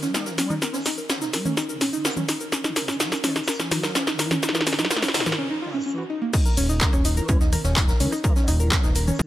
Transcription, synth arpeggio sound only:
0.03 C#4
0.14 D#4
0.26 A#4
0.38 C#4
0.50 D#4
0.62 A#4
0.74 C#4
0.86 D#4
0.98 A#4
1.10 C#4
1.22 D#4
1.33 A#4
1.46 C#4
1.57 D#4
1.69 A#4
1.81 C#4
1.93 D#4
2.05 A#4
2.17 C#4
2.29 D#4
2.41 A#4
2.52 C#4
2.64 D#4
2.76 A#4
2.88 C#4
3.00 D#4
3.12 A#4
3.24 C#4
3.36 D#4
3.48 A#4
3.60 C#4
3.72 D#4
3.83 A#4
3.95 C#4
4.07 D#4
4.19 A#4
4.31 C#4
4.43 D#4
4.55 A#4
4.67 C#4
4.79 D#4
4.91 A#4
5.03 C#4
5.14 D#4
5.26 A#4
5.38 C#4
5.50 D#4
5.62 F4
5.74 C#4
5.86 C#4
5.98 F#4
6.10 D#4
6.22 A#3
6.33 D#4 D#5
6.45 A#4 A#5
6.57 C#4 C#5
6.69 D#4 D#5
6.81 A#4 A#5
6.93 C#4 C#5
7.05 D#4 D#5
7.17 A#4 A#5
7.29 C#4 C#5
7.41 D#4 D#5
7.53 A#4 A#5
7.65 C#4 C#5
7.76 D#4 D#5
7.88 A#4 A#5
8.00 C#4 C#5
8.12 D#4 D#5
8.24 A#4 A#5
8.36 C#4 C#5
8.48 D#4 D#5
8.60 A#4 A#5
8.72 C#4 C#5
8.84 D#4 D#5
8.96 A#4 A#5
9.07 C#4 C#5

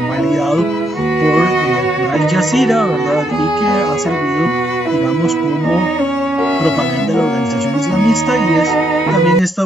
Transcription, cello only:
Already playing: D#4
0.16 E4
0.95 F#4
2.14 D#4
2.52 F#4
3.12 A4
3.30 G#4
4.07 F#4
4.85 E4
5.62 D#4
6.00 C#4
6.77 B3
6.98 G#3
7.15 A#3
7.73 C#4
7.93 D#4
9.09 B4

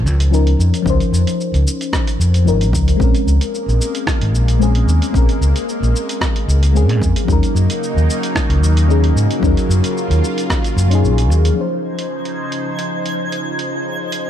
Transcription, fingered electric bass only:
0.06 C#2
0.59 F2
0.86 C#2
1.13 F2
1.54 C#2
2.20 F2
2.46 G#1
2.73 C#2
3.00 A#1
3.27 C#2
3.68 A#1
4.22 G#1
4.34 A#1
4.87 D#2
5.14 A#1
5.41 C#2
5.82 A#1
6.48 C#2
6.89 A#2
7.02 F2
7.28 D#2
7.55 F#2
7.96 D#2
8.50 C#2
8.62 D#2
9.15 G#2
9.43 D#2
9.69 F#2
10.10 D#2
10.76 F#2
11.03 A#1
11.30 D#2

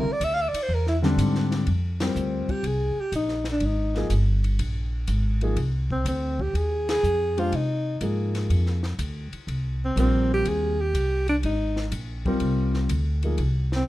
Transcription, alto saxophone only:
0.00 A#4
0.12 D5
0.25 E5
0.34 F5
0.41 E5
0.49 D5
0.63 C5
0.75 A#4
0.89 E4
2.03 C4
2.51 G4
2.67 G#4
3.01 G4
3.16 D#4
3.52 D4
3.66 D#4
5.92 C4
6.09 C4
6.42 G4
6.57 G#4
6.90 G#4
7.39 F4
7.55 D#4
9.85 C4
10.00 C4
10.34 G4
10.48 G#4
10.81 G4
11.29 D4
11.46 D#4
13.76 C4

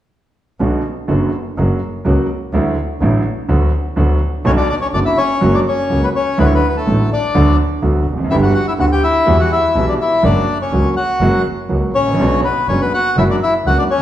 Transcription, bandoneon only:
4.46 C#4 C#5
4.57 D4 D5
4.69 D4 D5
4.81 C#4 C#5
4.94 D4 D5
5.05 E4 E5
5.17 C#4 C#5
5.54 D4 D5
5.68 C#4 C#5
6.04 B3 B4
6.16 C#4 C#5
6.40 B3 B4
6.46 C#5
6.55 B3 B4
6.69 B4
6.77 A3 A4
7.12 D4 D5
8.30 E4 E5
8.43 F#4 F#5
8.54 F#4 F#5
8.68 E4 E5
8.80 F#4 F#5
8.92 G4 G5
9.04 E4 E5
9.40 F#4 F#5
9.52 E4 E5
9.89 D4 D5
10.01 E4 E5
10.24 D4 D5
10.62 C#4 C#5
10.97 F#4 F#5
11.95 C#4 C#5
12.44 B3 B4
12.68 C#4 C#5
12.81 B3 B4
12.94 F#4 F#5
13.18 E4 E5
13.30 D4 D5
13.43 E4 E5
13.67 F#4 F#5
13.78 D4 D5
13.90 C#4 C#5

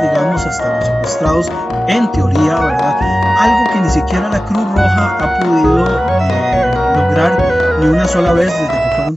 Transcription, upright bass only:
0.37 C#2
0.81 A#1
1.26 D#2
1.70 A#1
2.15 F#2
2.58 C#2
3.02 F#2
3.46 C#2
3.89 C#2
4.33 G#1
4.76 F#2
5.20 C#2
5.64 B1
6.09 F#2
6.52 B1
6.96 F#2
7.39 E2
7.83 B1
8.27 E2
8.71 B1

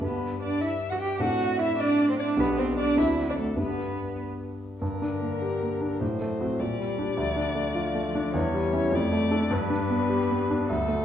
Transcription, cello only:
0.03 B3
0.41 D4
0.61 E4
0.92 F#4
1.01 G4
1.15 G4
1.21 F#4
1.59 E4
1.79 D4
2.10 C4
2.20 D4
2.40 B3
2.59 C4
2.79 D4
2.98 E4
3.29 D4
3.38 A3
3.60 B3
4.81 D3
5.98 F#3
6.57 G3
7.18 F3
8.34 G3
8.91 A3
9.52 G3
10.68 F#3

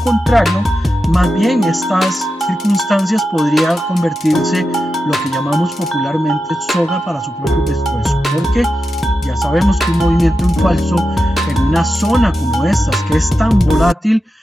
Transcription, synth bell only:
0.07 G#5
0.26 A#5
0.46 C6
0.65 A#5
1.24 A#5
1.63 G#5
1.82 A#5
2.02 C6
2.21 A#5
2.41 G#5
2.79 A#5
3.18 G#5
3.38 A#5
3.58 C6
3.77 G#5
4.35 A#5
4.74 G#5
4.94 A#5
5.13 C6
5.32 A#5
5.52 G#5
5.91 A#5
6.30 G#5
6.49 A#5
6.69 C6
6.88 G#5
7.47 A#5
7.86 G#5
8.05 A#5
8.25 C6
8.44 A#5
8.64 G#5
9.03 A#5
9.42 G#5
9.62 A#5
9.81 C6
10.00 G#5
10.59 A#5
10.97 G#5
11.17 A#5
11.37 C6
11.56 A#5
11.76 G#5
12.15 A#5
12.54 G#5
12.73 A#5
12.93 C6
13.12 A#5
13.70 A#5

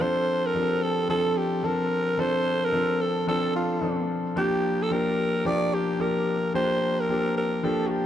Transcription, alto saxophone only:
0.01 C5
0.46 A#4
0.83 A4
1.10 A4
1.38 G4
1.65 A#4
2.20 C5
2.65 A#4
3.01 A4
3.29 A4
3.56 F4
4.38 G4
4.83 A4
4.92 A#4
5.47 D5
5.74 G4
6.01 A#4
6.55 C5
7.00 A#4
7.37 A#4
7.64 A4
7.87 F#4
7.91 G4

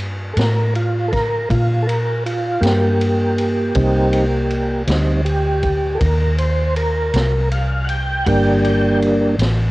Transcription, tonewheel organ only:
0.33 A4 A#4
0.76 F4
1.08 A4
1.13 A#4
1.50 F4
1.82 A4
1.87 A#4
2.26 F4
2.61 A#3 G4
3.75 G3 C4 D#4
4.87 G3 C4 D#4
5.25 G4
5.95 A4
5.99 A#4
6.39 C5
6.77 A#4
7.51 F5
7.85 F#5
7.89 G5
8.25 G3 A#3 D4 F#5 G5

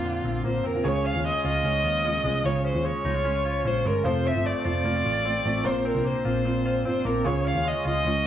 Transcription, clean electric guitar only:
Already playing: A#2 A#3 C4 F4
0.05 D3
0.25 C4
0.44 A#3
0.64 C4
0.84 C#3
1.04 C#4
1.24 G#3
1.45 F4
1.65 C#4
1.85 F4
2.05 C#4
2.25 G#3
2.44 C#3
2.65 C#4
2.85 G#3
3.05 D#4
3.14 F4
3.25 C#4
3.45 F4
3.65 C#4
3.85 G#3
4.05 F3
4.25 C4
4.45 A3
4.65 F4
4.85 A#3
4.95 C4
5.05 F4
5.25 C4
5.46 A3
5.65 A#2
5.85 C4
6.05 A#3
6.25 F4
6.45 C4
6.66 F4
6.85 C4
7.05 A#3
7.25 C#3
7.45 C#4
7.65 G#3
7.85 F4
8.05 C#4

